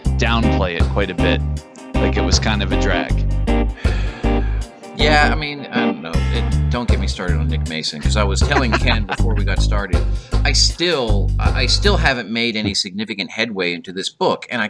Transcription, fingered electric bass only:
X:1
M:4/4
L:1/16
Q:"Swing 16ths" 1/4=79
K:Gphr
V:1 name="Fingered electric bass" clef=bass
C,,2 D,, z C,, z D,,2 z2 C,,2 C,,2 F,,, z | G,,,2 A,,, z G,,, z A,,,2 z2 G,,,2 z4 | C,,2 D,, z C,, z D,,2 z2 C,,2 C,,2 F,,, z | G,,,2 A,,, z G,,, z A,,,2 z2 G,,,2 G,,,2 B,,, z |]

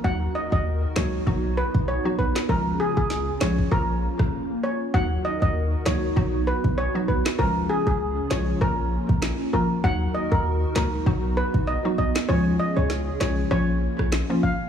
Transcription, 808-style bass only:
X:1
M:4/4
L:1/16
Q:"Swing 16ths" 1/4=98
K:Ebm
V:1 name="808-style bass" clef=bass
E,,2 z E,,3 D,,2 =B,,,3 B,,,2 z _B,,, z | D,,2 z D,,3 C,,2 B,,,3 B,,, z4 | E,,2 z E,,3 D,,2 =B,,,3 B,,,2 z _B,,, z | D,,2 z D,,3 C,,2 B,,,3 B,,,2 z A,,, z |
E,,2 z E,,3 D,,2 =B,,,3 B,,,2 z _B,,, z | D,,2 z D,,3 C,,2 B,,,3 B,,,2 z A,,, z |]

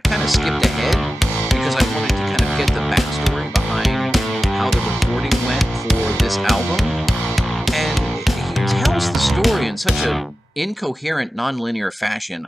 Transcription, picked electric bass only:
X:1
M:4/4
L:1/16
Q:1/4=102
K:Dphr
V:1 name="Picked electric bass" clef=bass
D,,2 D,,2 D,,4 A,,,2 C,2 A,,2 G,,2 | D,,2 D,,2 D,,4 A,,,2 C,2 A,,2 G,,2 | B,,,2 B,,,2 B,,,4 F,,,2 G,,2 F,,2 E,,2 | B,,,2 B,,,2 B,,,4 F,,,2 G,,2 F,,2 ^C,,2 |
D,, z2 D,,2 z8 z3 |]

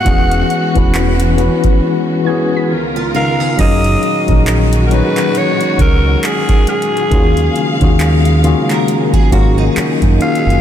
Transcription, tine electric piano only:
X:1
M:4/4
L:1/16
Q:"Swing 16ths" 1/4=68
K:F#
V:1 name="Tine electric piano"
[=E,B,CFG]2 z [E,B,CFB]2 z [E,B,CFB]3 z [E,B,CFG]2 z2 [C,B,D^EA]2 | [F,CDGA]2 z [F,CDGA]2 z [F,CDGc]6 z4 | [D,A,CEFG]2 z [D,A,CEFG]2 z [D,A,CEFG]3 z [D,A,CEFA]3 z [D,A,CEFG]2 |]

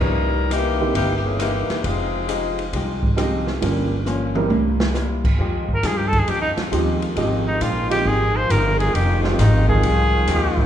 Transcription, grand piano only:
X:1
M:4/4
L:1/8
Q:"Swing" 1/4=135
K:Fm
V:1 name="Grand piano"
z3 [=E,B,C^DG] z4 | z6 [F,A,CEG] z | [G,B,DFG] z2 [G,B,C=EB] z4 | z6 [F,A,CEG] z |
[F,A,CEG] z2 [F,A,CEG] z4 | z [F,A,CEG]2 [F,A,CEB] z4 |]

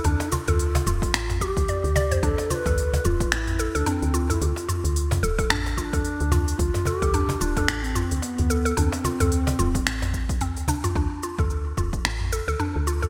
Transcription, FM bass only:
X:1
M:4/4
L:1/16
Q:"Swing 16ths" 1/4=110
K:Ddor
V:1 name="FM bass" clef=bass
D,, z2 D,,3 D,,, z A,,,3 D,, z D,,3 | D,, z2 D,,3 D,,, z A,,,3 D,, z D,,3 | D,, z2 D,,3 D,,, z A,,,3 D,, z D,,3 | D,, z2 D,,3 D,,, z A,,,3 D,, z D,,3 |
D,, z2 D,,3 D,,, z A,,,3 C,,2 D,,3 | D,, z2 D,,3 D,,, z A,,,3 D,, z D,,3 |]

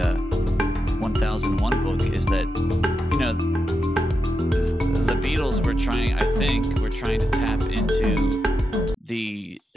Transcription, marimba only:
X:1
M:4/4
L:1/16
Q:"Swing 16ths" 1/4=107
K:F#phr
V:1 name="Marimba"
E z F z D z E2 F2 D2 E z F z | D z E2 F2 D2 E z G D F z E F | A2 C2 F z A z C z F2 A2 C2 | F z A z C z F2 A2 C2 F z A z |]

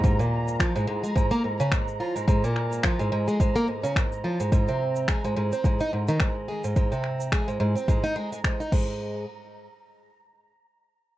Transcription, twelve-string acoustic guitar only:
X:1
M:4/4
L:1/16
Q:"Swing 16ths" 1/4=107
K:Abmix
V:1 name="Twelve-string acoustic guitar" clef=bass
A,, B,,3 F, A,, A,, A, A,, B, A,, D, A,,2 F, A,, | A,, B,,3 F, A,, A,, A, A,, B, A,, D, A,,2 F, A,, | A,, C,3 A, A,, A,, C A,, E A,, E, A,,2 A, A,, | A,, C,3 A, A,, A,, C A,, E A, A, A,, E A,,2- |
A,,2 z12 z2 |]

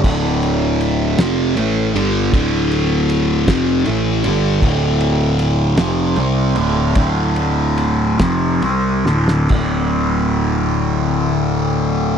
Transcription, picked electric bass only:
X:1
M:6/8
L:1/8
Q:3/8=51
K:Dm
V:1 name="Picked electric bass" clef=bass
D,,,3 F,,, A,,, G,,, | D,,,3 F,,, A,,, G,,, | D,,,3 F,,, C,, D,,, | D,,,3 F,,, C,, D,,, |
D,,,6 |]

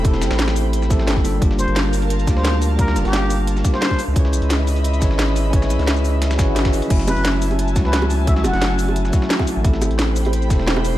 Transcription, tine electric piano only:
X:1
M:4/4
L:1/8
Q:1/4=175
K:C#m
V:1 name="Tine electric piano"
[A,=CE=GA]4- [A,CEGA] [A,CEGA]2 [=G,_B,=D=FA] | [=G,_B,=D=F=G]4- [G,B,DFG] [G,B,DFG]3 | [=G,_B,=D=F=G]4- [G,B,DFG] [G,B,DFG]2 z | [CEGBc]4- [CEGBc] [CEGBc]3 |
[CEGBc]4- [CEGBc] [CEGBc]2 [CEGBd] | [F,A,CEF]4- [F,A,CEF] [F,A,CEF]3 | [F,A,CEF]4- [F,A,CEF] [F,A,CEF]3 | [A,=CE=GA]4- [A,CEGA] [A,CEGA]3 |]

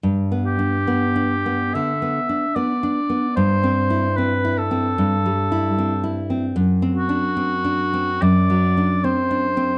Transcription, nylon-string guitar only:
X:1
M:4/4
L:1/8
Q:1/4=74
K:G
V:1 name="Nylon-string guitar"
(3G,, B, D (3B, D B, (3D, B, D (3B, D B, | (3G,, C E (3C E C (3G,, G, E (3C E C | (3F,, C D (3C D C (3F,, F, D (3C D C |]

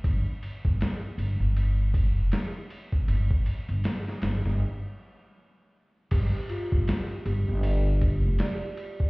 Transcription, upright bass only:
X:1
M:4/4
L:1/16
Q:"Swing 16ths" 1/4=79
K:Dphr
V:1 name="Upright bass" clef=bass
G,,, z2 G,,, z2 G,,, G,,,4 F,,, z4 | G,,, z2 G,,, z2 G,,, G,,, z8 | G,,, z2 G,,, z2 G,,, G,,,4 F,,, z4 |]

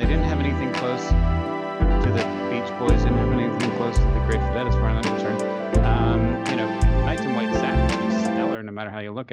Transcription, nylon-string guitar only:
X:1
M:4/4
L:1/8
Q:"Swing 16ths" 1/4=84
K:Am
V:1 name="Nylon-string guitar"
E,2 B,2 D2 [B,DG]2 | A,,2 G,2 C2 [G,CD]2 | A,,2 G,2 A,2 [G,A,E]2 |]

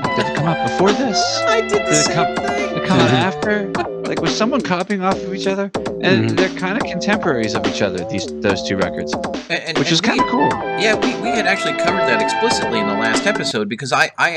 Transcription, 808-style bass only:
X:1
M:4/4
L:1/16
Q:1/4=142
K:Am
V:1 name="808-style bass" clef=bass
D,,3 D,, D,,3 D,,4 A,,2- A,,/2 D,,2- D,,/2 | D,,3 D,,3 D,, D,,6- D,, D,2 | A,,,3 A,, A,,,3 A,,,3 E,, A,,, z4 | A,,,4 z2 A,,, A,,,8- A,,, |
D,,3 D,, D,,3 D,,4 A,,2- A,,/2 D,,2- D,,/2 | D,,3 D,,3 D,, D,, z8 | A,,,3 A,, A,,,3 A,,,3 E,, A,,, z4 | A,,,4 z2 A,,, A,,,8- A,,, |]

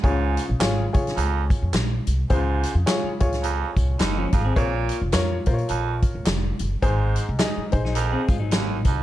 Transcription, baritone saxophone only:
X:1
M:4/4
L:1/16
Q:"Swing" 1/4=106
K:Db
V:1 name="Baritone saxophone" clef=bass
A,,3 z4 z F,,2 z6 | A,,3 z4 z F,,2 z2 E,,2 F,,2 | B,,3 z4 z F,,2 z6 | A,,3 z4 z F,,2 z2 E,,2 F,,2 |]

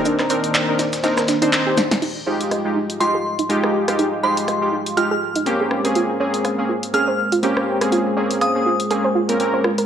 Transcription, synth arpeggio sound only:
X:1
M:4/4
L:1/16
Q:"Swing 16ths" 1/4=122
K:Fm
V:1 name="Synth arpeggio sound"
=D z c z =d z D z E B D E z G D E | E z c z e z E z F A z E z A z G | E z c z e z E z F A z E z A z B | F z d z f z F z A c z F z c z B |
F z d z f z F z A c F B z c F B |]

